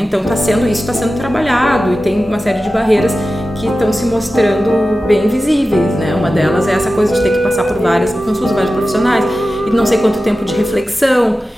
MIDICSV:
0, 0, Header, 1, 3, 480
1, 0, Start_track
1, 0, Key_signature, 1, "major"
1, 0, Tempo, 682283
1, 185, Time_signature, 4, 2, 24, 8
1, 7628, End_track
2, 0, Start_track
2, 0, Title_t, "Grand piano"
2, 0, Program_c, 0, 0
2, 171, Note_on_c, 0, 59, 71
2, 175, Note_on_c, 0, 67, 59
2, 178, Note_on_c, 0, 31, 45
2, 180, Note_on_c, 0, 43, 47
2, 183, Note_on_c, 0, 69, 58
2, 183, Note_on_c, 0, 74, 73
2, 331, Control_c, 0, 64, 127
2, 608, Note_off_c, 0, 59, 0
2, 610, Note_off_c, 0, 67, 0
2, 614, Note_off_c, 0, 69, 0
2, 614, Note_off_c, 0, 74, 0
2, 656, Note_on_c, 0, 57, 53
2, 659, Note_on_c, 0, 67, 52
2, 665, Note_on_c, 0, 76, 69
2, 666, Note_on_c, 0, 69, 55
2, 700, Note_on_c, 0, 59, 56
2, 706, Note_off_c, 0, 57, 0
2, 1092, Note_off_c, 0, 67, 0
2, 1095, Note_off_c, 0, 76, 0
2, 1096, Note_off_c, 0, 69, 0
2, 1113, Note_off_c, 0, 59, 0
2, 1135, Note_on_c, 0, 59, 58
2, 1140, Note_on_c, 0, 67, 54
2, 1143, Note_on_c, 0, 69, 59
2, 1149, Note_on_c, 0, 74, 68
2, 1355, Note_off_c, 0, 59, 0
2, 1357, Note_off_c, 0, 67, 0
2, 1359, Note_off_c, 0, 69, 0
2, 1362, Note_off_c, 0, 74, 0
2, 1382, Note_on_c, 0, 71, 45
2, 1385, Note_on_c, 0, 67, 42
2, 1496, Note_off_c, 0, 71, 0
2, 1499, Note_off_c, 0, 67, 0
2, 1499, Note_on_c, 0, 74, 46
2, 1507, Note_on_c, 0, 71, 38
2, 1616, Note_off_c, 0, 74, 0
2, 1618, Note_on_c, 0, 76, 46
2, 1620, Note_off_c, 0, 71, 0
2, 1735, Note_off_c, 0, 76, 0
2, 1740, Note_on_c, 0, 78, 50
2, 1743, Note_on_c, 0, 74, 46
2, 1856, Note_off_c, 0, 78, 0
2, 1858, Note_off_c, 0, 74, 0
2, 1862, Note_on_c, 0, 79, 54
2, 1866, Note_on_c, 0, 76, 47
2, 1977, Note_off_c, 0, 79, 0
2, 1980, Note_off_c, 0, 76, 0
2, 1981, Note_on_c, 0, 81, 45
2, 1982, Note_on_c, 0, 78, 40
2, 2073, Note_off_c, 0, 31, 0
2, 2074, Note_off_c, 0, 43, 0
2, 2091, Note_on_c, 0, 60, 75
2, 2096, Note_on_c, 0, 67, 63
2, 2099, Note_on_c, 0, 31, 52
2, 2099, Note_on_c, 0, 43, 53
2, 2103, Note_on_c, 0, 69, 69
2, 2106, Note_on_c, 0, 75, 78
2, 2115, Control_c, 0, 64, 0
2, 2211, Note_off_c, 0, 78, 0
2, 2211, Note_off_c, 0, 81, 0
2, 2254, Control_c, 0, 64, 127
2, 2528, Note_off_c, 0, 60, 0
2, 2531, Note_off_c, 0, 67, 0
2, 2534, Note_off_c, 0, 69, 0
2, 2536, Note_off_c, 0, 75, 0
2, 2575, Note_on_c, 0, 60, 67
2, 2577, Note_on_c, 0, 67, 56
2, 2582, Note_on_c, 0, 69, 60
2, 2588, Note_on_c, 0, 72, 73
2, 3010, Note_off_c, 0, 60, 0
2, 3011, Note_off_c, 0, 67, 0
2, 3013, Note_off_c, 0, 69, 0
2, 3016, Note_off_c, 0, 72, 0
2, 3051, Note_on_c, 0, 60, 66
2, 3057, Note_on_c, 0, 67, 61
2, 3059, Note_on_c, 0, 69, 62
2, 3064, Note_on_c, 0, 75, 74
2, 3273, Note_off_c, 0, 60, 0
2, 3276, Note_off_c, 0, 67, 0
2, 3277, Note_off_c, 0, 69, 0
2, 3279, Note_off_c, 0, 75, 0
2, 3294, Note_on_c, 0, 60, 65
2, 3296, Note_on_c, 0, 67, 65
2, 3303, Note_on_c, 0, 69, 60
2, 3303, Note_on_c, 0, 75, 76
2, 3514, Note_off_c, 0, 60, 0
2, 3515, Note_off_c, 0, 67, 0
2, 3519, Note_off_c, 0, 69, 0
2, 3519, Note_off_c, 0, 75, 0
2, 3536, Note_on_c, 0, 60, 53
2, 3540, Note_on_c, 0, 67, 51
2, 3546, Note_on_c, 0, 69, 48
2, 3550, Note_on_c, 0, 71, 64
2, 3970, Note_off_c, 0, 60, 0
2, 3972, Note_off_c, 0, 67, 0
2, 3975, Note_off_c, 0, 69, 0
2, 3977, Note_off_c, 0, 71, 0
2, 3993, Note_off_c, 0, 31, 0
2, 3993, Note_off_c, 0, 43, 0
2, 4020, Note_on_c, 0, 59, 72
2, 4023, Note_on_c, 0, 67, 64
2, 4025, Note_on_c, 0, 43, 54
2, 4026, Note_on_c, 0, 31, 52
2, 4029, Note_on_c, 0, 69, 72
2, 4032, Control_c, 0, 64, 0
2, 4033, Note_on_c, 0, 74, 77
2, 4141, Control_c, 0, 64, 127
2, 4237, Note_off_c, 0, 59, 0
2, 4239, Note_off_c, 0, 67, 0
2, 4241, Note_off_c, 0, 69, 0
2, 4244, Note_off_c, 0, 74, 0
2, 4258, Note_on_c, 0, 59, 58
2, 4262, Note_on_c, 0, 67, 53
2, 4265, Note_on_c, 0, 69, 52
2, 4270, Note_on_c, 0, 74, 57
2, 4476, Note_off_c, 0, 59, 0
2, 4478, Note_off_c, 0, 67, 0
2, 4480, Note_off_c, 0, 69, 0
2, 4482, Note_off_c, 0, 74, 0
2, 4500, Note_on_c, 0, 59, 54
2, 4501, Note_on_c, 0, 67, 52
2, 4510, Note_on_c, 0, 69, 48
2, 4512, Note_on_c, 0, 71, 61
2, 4932, Note_off_c, 0, 59, 0
2, 4933, Note_off_c, 0, 67, 0
2, 4937, Note_off_c, 0, 69, 0
2, 4938, Note_off_c, 0, 71, 0
2, 4971, Note_on_c, 0, 59, 61
2, 4977, Note_on_c, 0, 67, 51
2, 4981, Note_on_c, 0, 69, 51
2, 4986, Note_on_c, 0, 76, 62
2, 5408, Note_off_c, 0, 59, 0
2, 5411, Note_off_c, 0, 67, 0
2, 5413, Note_off_c, 0, 69, 0
2, 5415, Note_off_c, 0, 76, 0
2, 5456, Note_on_c, 0, 59, 48
2, 5461, Note_on_c, 0, 67, 45
2, 5464, Note_on_c, 0, 69, 45
2, 5469, Note_on_c, 0, 76, 48
2, 5890, Note_off_c, 0, 59, 0
2, 5892, Note_off_c, 0, 67, 0
2, 5894, Note_off_c, 0, 69, 0
2, 5896, Note_off_c, 0, 76, 0
2, 5916, Note_off_c, 0, 31, 0
2, 5916, Note_off_c, 0, 43, 0
2, 5935, Note_on_c, 0, 60, 71
2, 5937, Note_on_c, 0, 31, 44
2, 5937, Note_on_c, 0, 67, 64
2, 5941, Note_on_c, 0, 43, 39
2, 5944, Note_on_c, 0, 69, 66
2, 5945, Note_on_c, 0, 75, 76
2, 5953, Control_c, 0, 64, 0
2, 6077, Control_c, 0, 64, 127
2, 6154, Note_off_c, 0, 60, 0
2, 6155, Note_off_c, 0, 67, 0
2, 6159, Note_off_c, 0, 69, 0
2, 6159, Note_off_c, 0, 75, 0
2, 6176, Note_on_c, 0, 60, 47
2, 6178, Note_on_c, 0, 67, 42
2, 6182, Note_on_c, 0, 69, 45
2, 6186, Note_on_c, 0, 75, 57
2, 6395, Note_off_c, 0, 60, 0
2, 6396, Note_off_c, 0, 67, 0
2, 6398, Note_off_c, 0, 69, 0
2, 6400, Note_off_c, 0, 75, 0
2, 6416, Note_on_c, 0, 60, 62
2, 6421, Note_on_c, 0, 67, 55
2, 6424, Note_on_c, 0, 69, 63
2, 6426, Note_on_c, 0, 71, 71
2, 6850, Note_off_c, 0, 60, 0
2, 6852, Note_off_c, 0, 67, 0
2, 6854, Note_off_c, 0, 69, 0
2, 6855, Note_off_c, 0, 71, 0
2, 6891, Note_on_c, 0, 60, 73
2, 6894, Note_on_c, 0, 67, 59
2, 6900, Note_on_c, 0, 69, 63
2, 6906, Note_on_c, 0, 75, 75
2, 7327, Note_off_c, 0, 60, 0
2, 7329, Note_off_c, 0, 67, 0
2, 7332, Note_off_c, 0, 69, 0
2, 7335, Note_off_c, 0, 75, 0
2, 7370, Note_on_c, 0, 60, 52
2, 7372, Note_on_c, 0, 67, 51
2, 7378, Note_on_c, 0, 69, 49
2, 7378, Note_on_c, 0, 71, 65
2, 7628, Note_off_c, 0, 31, 0
2, 7628, Note_off_c, 0, 43, 0
2, 7628, Note_off_c, 0, 60, 0
2, 7628, Note_off_c, 0, 67, 0
2, 7628, Note_off_c, 0, 69, 0
2, 7628, Note_off_c, 0, 71, 0
2, 7628, End_track
3, 0, Start_track
3, 0, Title_t, "Pan flute"
3, 0, Program_c, 1, 75
3, 4509, Note_on_c, 1, 67, 72
3, 4994, Note_on_c, 1, 71, 92
3, 5004, Note_off_c, 1, 67, 0
3, 5468, Note_off_c, 1, 71, 0
3, 5479, Note_on_c, 1, 69, 74
3, 5695, Note_off_c, 1, 69, 0
3, 5714, Note_on_c, 1, 67, 73
3, 7600, Note_off_c, 1, 67, 0
3, 7628, End_track
0, 0, End_of_file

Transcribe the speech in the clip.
Então tá sendo isso está sendo trabalhado e tem uma série de barreiras que estão se mostrando bem visíveis, né? Uma uhum. delas é essa coisa de ter que passar por várias consultas, vários profissionais e não sei quanto tempo de reflexão.